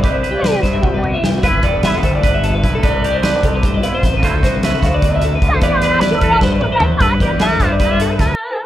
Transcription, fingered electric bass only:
\new Staff \with { instrumentName = "Fingered electric bass" } { \clef bass \time 7/8 \key c \lydian \tempo 4 = 151 c,8 r8 c8 g,8 c,4 c,8 | g,,8 e,,4 g,,8 g,,4 b,,8 | c,4. c,8 g,8 r8 a,,8 | d,8 c,4 d,8 d,4 d,8 |
e,4. e,8 g,8 r8 e,8 | g,8 e,4 g,8 g,4 d,8 | }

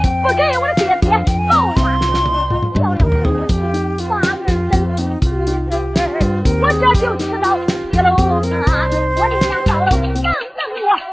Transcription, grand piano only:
\new Staff \with { instrumentName = "Grand piano" } { \time 7/8 \key f \dorian \tempo 4 = 122 c'8 f'4 f'8 d'4 c'8 | c'8 f'4 f'8 d'4 c'8 | r8 ees'8 f'8 g'4 c'8 c'8 | r8 ees'8 f'8 g'4 c'8 c'8 |
r8 ees'8 f'8 g'4 c'8 c'8 | r8 ees'8 f'8 g'4 c'8 c'8 | }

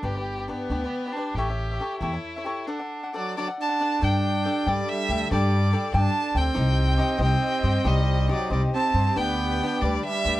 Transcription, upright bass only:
\new Staff \with { instrumentName = "Upright bass" } { \clef bass \time 6/8 \key d \major \tempo 4. = 92 g,,4. d,8 r4 | a,,4. e,8 r4 | r2. | \key g \major g,4. g,8 r8 d,8 |
g,4. g,8 r8 d,8 | c,4. c,8 r8 g,8 | c,4. c,8 r8 g,8 | d,4. d,8 r8 d,8 | }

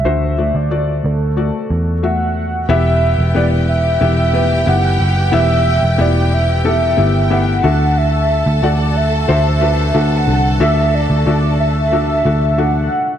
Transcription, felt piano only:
<<
  \new Staff \with { instrumentName = "Felt piano" } { \time 4/4 \key e \minor \tempo 4 = 91 <a fis' c''>8 <a fis' d''>8 <a fis' d''>4 <a fis' d''>4 <a fis' e''>4 | <b e' g' e''>4 <b e' g' b'>4 <b e' g' e''>8 <b e' g' b'>8 <b e' g' e''>4 | <b e' g' e''>4 <b e' g' e''>4 <b e' g' a'>8 <b e' g' e''>8 <b e' g' e''>8 <d' fis' a' e''>8~ | <d' fis' a' e''>4 <d' fis' a' fis''>4 <d' fis' a' c''>8 <d' fis' a' b'>8 <d' fis' a' e''>4 |
<d' fis' a' e''>4 <d' fis' a' e''>4 <d' fis' a' e''>8 <d' fis' a' e''>8 <d' fis' a' e''>4 | }
  \new Staff \with { instrumentName = "Felt piano" } { \clef bass \time 4/4 \key e \minor d4. r2 r8 | e4. r2 r8 | e4. r2 d8~ | d4 r2 r8 d8~ |
d4 r2. | }
>>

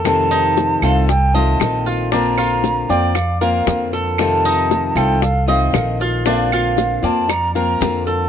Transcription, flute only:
\new Staff \with { instrumentName = "Flute" } { \time 4/4 \key bes \major \tempo 4 = 116 a''4. f''8 g''8 a''4 r8 | bes''4. g''8 f''8 f''4 r8 | a''4. g''8 f''8 f''4 r8 | f''4. a''8 bes''8 bes''4 r8 | }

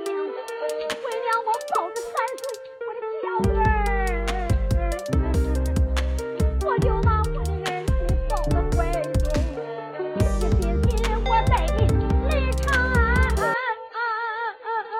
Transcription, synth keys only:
\new Staff \with { instrumentName = "Synth keys" } { \time 4/4 \key g \minor \tempo 4 = 142 g'8 a'8 bes'4. c''4 d''8 | a'8 bes'8 c''4. bes'8 a'8 fis'8 | g'8 a'8 bes'4. c''4 d''8 | a'8 bes'8 c''4. bes'8 a'8 g'8 |
g'8 a'8 bes'4. c''4 d''8 | a'8 bes'8 c''4. bes'8 a'8 fis'8 | g'8 a'8 bes'4. c''4 d''8 | a'8 bes'8 c''4. bes'8 a'8 g'8 | }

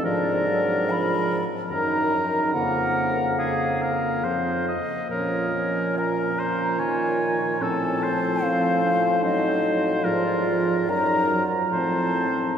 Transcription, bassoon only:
\new Staff \with { instrumentName = "Bassoon" } { \clef bass \time 3/4 \key bes \minor \tempo 4 = 72 aes,4. r8 ges,4 | f,2 f,8 r8 | bes,2. | a,2. |
aes,4 ges,8 r8 a,4 | }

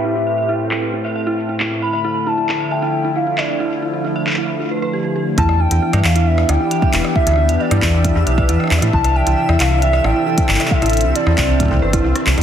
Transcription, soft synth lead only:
\new Staff \with { instrumentName = "Soft synth lead" } { \time 4/4 \key e \phrygian \tempo 4 = 135 e''2~ e''8 r4. | b''4 a''4 g''4 f''8 d''8~ | d''8 r2. r8 | a''8 g''4 f''8 e''8 g''4. |
e''4 d''2 r4 | a''8 g''4 f''8 e''8 g''4. | e''4 d''2 r4 | }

